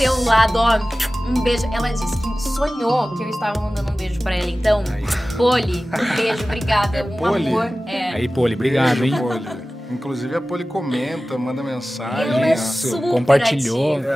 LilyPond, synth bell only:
\new Staff \with { instrumentName = "Synth bell" } { \time 4/4 \key a \minor \tempo 4 = 137 f''8 gis''8 a''8. c'''16 b''8 c'''8 a''4 | d'''8 a''8 c'''8. e'''16 d'''8 c'''4 c'''8 | r1 | r1 |
r1 | r1 | r1 | r1 | }